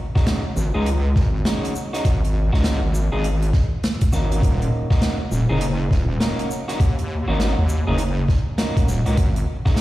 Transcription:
0.15 clean electric guitar G#3 C#4 D#4 F#4, kick, snare
0.27 snare, closed hi-hat
0.56 wobble bass G#1, shaker
0.74 wobble bass C#2, clean electric guitar G#3 C#4 D#4 G#4
0.86 closed hi-hat
1.16 wobble bass G#1, kick, snare
1.45 clean electric guitar G#3 C#4 D#4 F#4, snare, closed hi-hat
1.65 closed hi-hat
1.76 shaker
1.93 clean electric guitar G#3 C#4 D#4 F#4, snare, closed hi-hat
2.05 wobble bass G#1, kick, closed hi-hat
2.24 closed hi-hat
2.53 wobble bass C#2, clean electric guitar G#3 C#4 D#4 F#4, kick, snare
2.64 snare, closed hi-hat
2.83 wobble bass G#1
2.94 shaker
3.12 wobble bass G#1, clean electric guitar G#3 C#4 D#4 G#4
3.24 closed hi-hat
3.42 closed hi-hat
3.53 kick, snare
3.83 snare, closed hi-hat
4.01 kick, closed hi-hat
4.12 wobble bass G#1, clean electric guitar A#3 C#4 D#4 F#4, snare, shaker
4.32 closed hi-hat
4.42 wobble bass D#1, kick, closed hi-hat
4.62 closed hi-hat
4.90 clean electric guitar A#3 C#4 D#4 F#4, kick, snare
5.02 snare, closed hi-hat
5.31 wobble bass D#1, shaker
5.49 wobble bass F#1, clean electric guitar A#3 C#4 D#4 G#4
5.61 closed hi-hat
5.91 wobble bass D#1, kick, snare
6.20 clean electric guitar A#3 C#4 D#4 F#4, snare, closed hi-hat
6.39 closed hi-hat
6.51 shaker
6.68 clean electric guitar A#3 C#4 D#4 F#4, snare, closed hi-hat
6.80 wobble bass D#2, kick, closed hi-hat
6.99 closed hi-hat
7.28 wobble bass G#1, clean electric guitar A#3 C#4 D#4 F#4
7.40 snare, closed hi-hat
7.58 wobble bass D#2
7.69 shaker
7.87 wobble bass F#1, clean electric guitar A#3 C#4 D#4 G#4
7.98 closed hi-hat
8.28 kick, snare
8.58 clean electric guitar A#3 C#4 D#4 F#4, snare, closed hi-hat
8.77 kick, closed hi-hat
8.87 wobble bass D#1, snare, shaker
9.06 wobble bass C#2, clean electric guitar A#3 C#4 D#4 F#4, closed hi-hat
9.17 wobble bass G#1, kick, closed hi-hat
9.36 closed hi-hat
9.65 clean electric guitar G#3 C#4 D#4 F#4, kick, snare
9.77 snare, closed hi-hat

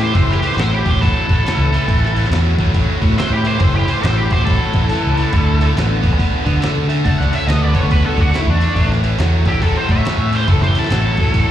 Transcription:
Already playing: picked electric bass A2, distorted electric guitar A2
0.00 distorted electric guitar E3, lead electric guitar G4 C5, open hi-hat
0.14 picked electric bass F#1, distorted electric guitar A2 E3, lead electric guitar A4 C5, kick, open hi-hat
0.28 lead electric guitar E4 G4, snare
0.42 distorted electric guitar A2 E3, lead electric guitar G4, open hi-hat
0.47 lead electric guitar C5
0.52 lead electric guitar A4, snare
0.57 picked electric bass A1, distorted electric guitar A2 F#3, snare, open hi-hat
0.61 lead electric guitar C5
0.73 lead electric guitar E4 G4
0.85 distorted electric guitar A2 F#3, lead electric guitar G4, kick, open hi-hat
0.90 picked electric bass A1, lead electric guitar C5
1.01 distorted electric guitar A2 F#3, lead electric guitar E4 A4, kick, open hi-hat
1.29 picked electric bass A1, distorted electric guitar A2 F#3, kick, open hi-hat
1.44 distorted electric guitar A2 E3, snare, open hi-hat
1.57 picked electric bass C#2
1.72 distorted electric guitar A2 E3, open hi-hat
1.87 picked electric bass A1, distorted electric guitar A2 E3, kick, open hi-hat
2.05 snare
2.14 distorted electric guitar A2 E3, open hi-hat
2.25 snare
2.30 picked electric bass E2, distorted electric guitar A2 F#3, snare, open hi-hat
2.58 distorted electric guitar A2 F#3, kick, open hi-hat
2.66 picked electric bass A1
2.74 distorted electric guitar A2 F#3, kick, open hi-hat
3.00 distorted electric guitar A2 F#3, picked electric bass A2, kick, open hi-hat
3.17 distorted electric guitar A2 E3, lead electric guitar A4 C5, snare, open hi-hat
3.30 picked electric bass A2, lead electric guitar G4
3.36 lead electric guitar E4
3.45 distorted electric guitar A2 E3, lead electric guitar C5, open hi-hat
3.49 lead electric guitar G4
3.59 picked electric bass F#1, distorted electric guitar A2 E3, lead electric guitar C5, kick, open hi-hat
3.64 lead electric guitar A4
3.75 lead electric guitar E4 G4
3.87 distorted electric guitar A2 E3, lead electric guitar C5, open hi-hat
3.93 lead electric guitar G4
4.01 picked electric bass A1, distorted electric guitar A2 F#3, lead electric guitar C5, snare, open hi-hat
4.06 lead electric guitar A4
4.18 lead electric guitar E4 G4
4.30 distorted electric guitar A2 F#3, lead electric guitar G4 C5, kick, open hi-hat
4.39 picked electric bass A1
4.45 distorted electric guitar A2 F#3, lead electric guitar A4, kick, open hi-hat
4.50 lead electric guitar E4
4.73 picked electric bass A1, distorted electric guitar A2 F#3, kick, open hi-hat
4.89 distorted electric guitar A2 E3, open hi-hat
5.04 picked electric bass C#2
5.17 distorted electric guitar A2 E3, open hi-hat
5.33 picked electric bass D2, distorted electric guitar D3 A3, kick, open hi-hat
5.61 distorted electric guitar D3 A3, open hi-hat
5.76 picked electric bass A1, distorted electric guitar D3 B3, snare, open hi-hat
6.01 distorted electric guitar D3 B3, kick, open hi-hat
6.12 picked electric bass D2
6.18 distorted electric guitar D3 B3, kick, open hi-hat
6.45 distorted electric guitar D3 B3, picked electric bass D3, kick, open hi-hat
6.60 distorted electric guitar D3 A3, snare, open hi-hat
6.76 picked electric bass D3
6.88 distorted electric guitar D3 A3, open hi-hat
7.04 picked electric bass C#2, distorted electric guitar D3 A3, lead electric guitar F#5 A5, kick, open hi-hat
7.18 lead electric guitar D5 F#5, snare
7.32 distorted electric guitar D3 A3, lead electric guitar C#5 E5, open hi-hat
7.48 picked electric bass D2, distorted electric guitar D3 B3, lead electric guitar A4 D#5, snare, open hi-hat
7.62 lead electric guitar B4 D5
7.73 distorted electric guitar D3 B3, lead electric guitar A4 C#5, kick, open hi-hat
7.83 picked electric bass D2
7.88 distorted electric guitar D3 B3, lead electric guitar F#4 B4, kick, open hi-hat
8.06 lead electric guitar F#4 A4
8.15 picked electric bass D2, distorted electric guitar D3 B3, kick, open hi-hat
8.21 lead electric guitar D4 F#4
8.31 distorted electric guitar D3 A3, lead electric guitar A3, open hi-hat
8.35 lead electric guitar E4, snare
8.47 picked electric bass E2, lead electric guitar A3 D4
8.59 distorted electric guitar D3 A3, open hi-hat
8.75 picked electric bass A1, distorted electric guitar A2 E3, kick, open hi-hat
8.92 snare
9.02 distorted electric guitar A2 E3, open hi-hat
9.19 picked electric bass E2, distorted electric guitar A2 F#3, snare, open hi-hat
9.45 distorted electric guitar A2 F#3, lead electric guitar E4 G4, kick, open hi-hat
9.54 picked electric bass A1
9.62 distorted electric guitar A2 F#3, lead electric guitar E4 A4, kick, open hi-hat
9.77 lead electric guitar G4 C5
9.89 distorted electric guitar A2 F#3, picked electric bass A2, lead electric guitar C#5 E5, kick, open hi-hat
10.05 distorted electric guitar A2 E3, snare, open hi-hat
10.18 picked electric bass A2
10.32 distorted electric guitar A2 E3, lead electric guitar G4 C5, open hi-hat
10.47 picked electric bass F#1, distorted electric guitar A2 E3, lead electric guitar E4 A4, kick, open hi-hat
10.62 lead electric guitar G4 C5, snare
10.74 distorted electric guitar A2 E3, lead electric guitar E4, open hi-hat
10.79 lead electric guitar A4
10.84 snare
10.89 picked electric bass A1, distorted electric guitar A2 F#3, snare, open hi-hat
11.17 distorted electric guitar A2 F#3, kick, open hi-hat
11.26 picked electric bass A1
11.34 distorted electric guitar A2 F#3, kick, open hi-hat

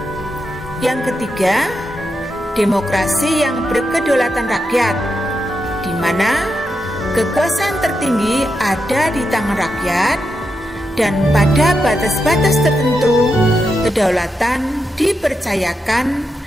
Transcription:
Already playing: french horn section D3, harp D3 B3 F#4 B4, clarinet F#4, oboe B4, flute B5
0.44 oboe A4
0.60 clarinet F#4, oboe B4, flute B5
0.76 harp E3
0.80 harp B3
0.85 harp E4
0.89 french horn section E3, harp G#4
0.93 clarinet G#4, oboe C#5, flute B5
1.11 oboe B4
1.26 clarinet G#4, oboe G#4, flute B5
1.45 oboe A4
1.61 clarinet G#4, oboe B4, flute B5
1.96 french horn section E3, oboe C#5
2.13 oboe D5
2.29 clarinet G#4, oboe E5, flute B5
2.79 harp G2, oboe C#5
2.83 harp B3
2.88 harp D4
2.92 harp E4, flute D6
2.97 french horn section G3, clarinet E4, oboe D5
3.13 oboe E5
3.64 oboe F#5
3.81 oboe G5
3.97 french horn section G3
4.48 oboe A5
4.64 clarinet E4, oboe B5, flute D6
4.81 harp G2, oboe F#5
4.85 harp A3
4.90 harp C#4
4.94 harp E4, clarinet A4, flute C#6
4.99 french horn section G3, oboe G5
5.49 oboe F#5
5.98 french horn section G3, clarinet A4, oboe E5, flute C#6
6.50 oboe D5
6.67 oboe B4
6.83 harp F#2
6.87 harp A3
6.91 harp D4
6.96 french horn section F#3, harp F#4, clarinet A4, oboe A4
7.01 flute D6
7.34 oboe C#5
7.69 clarinet A4, oboe F#5, flute D6
7.85 harp E2, flute C#6
7.89 harp B3
7.94 harp E4
7.98 harp G4, clarinet G4, flute B5
8.04 french horn section E3, oboe E5
8.55 oboe C#5
8.73 clarinet G4, oboe B4, flute B5
8.90 harp A2
8.94 harp C#4
8.99 harp E4
9.03 harp A4
9.07 french horn section A3, clarinet E4, oboe A4, flute C#6
9.43 clarinet A3
9.80 clarinet C#4
10.15 french horn section A3, clarinet F#4
10.52 clarinet E4
11.05 harp D3, clarinet D4
11.09 harp D4
11.14 harp F#4
11.19 tuba D2, cello section D3, timpani D3, french horn section D4, harp A4, violin section D5 D6, oboe D5
11.23 double bass section D2, flute D5
11.38 french horn section E4, flute E5, violin section E5 E6, oboe E5
11.57 french horn section F#4, viola section D5, flute F#5, oboe F#5, violin section F#5 F#6
11.93 french horn section G4, viola section B4, violin section G5 G6, flute G5, oboe G5
12.28 double bass section D2, tuba D2, cello section D3, viola section A4, french horn section A4, flute A5, oboe A5, violin section A5 A6
12.63 viola section B4
12.79 french horn section B4, flute B5, oboe B5, violin section B5 B6
12.98 french horn section A4, viola section A4, violin section A5 A6, oboe A5, flute A5
13.16 harp A2
13.20 harp E4
13.33 tuba A1, double bass section A1, timpani A2, cello section A2, french horn section F#4, viola section C#5, violin section F#5 F#6, oboe F#5, flute F#5
13.67 french horn section E4, viola section B4, violin section E5 E6, oboe E5, flute E5

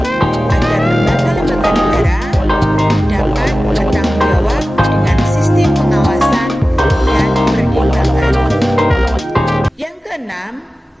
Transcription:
Already playing: analog synth pad G5
0.04 analog synth pad D#3 G#3 F4, trumpet C5, closed hi-hat
0.21 slap bass D#1, clean electric guitar D#4 G4 G#4 C5
0.33 shaker
0.49 clean electric guitar D#4 G4 G#4 C5, kick, closed hi-hat
0.61 trumpet D#5, snare, closed hi-hat
0.78 trumpet F5
1.07 slap bass F1, cross-stick, closed hi-hat
1.19 closed hi-hat
1.36 wobble bass F1
1.47 shaker
1.64 wobble bass F1, clean electric guitar D#4 G4 G#4 D#5, closed hi-hat
1.75 clean electric guitar D#4 G4 G#4 D#5, snare, closed hi-hat
1.93 wobble bass A#1, cross-stick, closed hi-hat
2.04 kick
2.22 closed hi-hat
2.33 wobble bass G#1, analog synth pad C3 D#4, kick, closed hi-hat
2.50 clean electric guitar D#4 G4 A#4 C5
2.61 slap bass G#1, shaker
2.78 clean electric guitar D#4 G4 A#4 C5, closed hi-hat
2.90 snare, closed hi-hat
3.18 wobble bass G#1
3.36 cross-stick, closed hi-hat
3.47 closed hi-hat
3.64 wobble bass G#1
3.76 shaker
3.93 slap bass D#2, closed hi-hat
4.04 snare, closed hi-hat
4.21 clean electric guitar D#4 G4 A#4 C5, closed hi-hat
4.33 wobble bass G#1, kick
4.50 closed hi-hat
4.61 analog synth pad C#3 C4 F4, closed hi-hat
4.78 slap bass G#1, clean electric guitar D#4 F4 G#4 C5
4.84 shaker
5.07 clean electric guitar D#4 F4 G#4 C5, kick, closed hi-hat
5.18 snare, closed hi-hat
5.64 slap bass C#2, cross-stick, closed hi-hat
5.76 closed hi-hat
5.93 closed hi-hat
6.04 slap bass C#2, shaker
6.21 clean electric guitar D#4 F4 G#4 C#5, closed hi-hat
6.33 snare, closed hi-hat
6.50 cross-stick, closed hi-hat
6.62 slap bass F2, kick
6.78 wobble bass C#2, clean electric guitar D#4 G4 A#4 C5, closed hi-hat
6.90 wobble bass C2, analog synth pad C3 A#3 G5, kick, closed hi-hat, crash
7.07 clean electric guitar D#4 G4 A#4 C5
7.18 slap bass C2, shaker
7.35 clean electric guitar D#4 G4 A#4 C5, closed hi-hat
7.47 snare, closed hi-hat
7.76 wobble bass C2
7.93 cross-stick, closed hi-hat
8.04 closed hi-hat
8.21 wobble bass C2, trumpet A#4
8.33 trumpet G4, shaker
8.50 slap bass G2, trumpet G4, closed hi-hat
8.62 snare, closed hi-hat
8.78 clean electric guitar D#4 G4 A#4 C5, closed hi-hat
8.90 wobble bass C2, trumpet A#4, kick
9.07 closed hi-hat
9.19 analog synth pad D#3 G#3 F4, closed hi-hat
9.35 slap bass D#1, clean electric guitar D#4 G4 G#4 C5
9.47 trumpet G4, shaker
9.64 clean electric guitar D#4 G4 G#4 C5, trumpet G4, kick, closed hi-hat

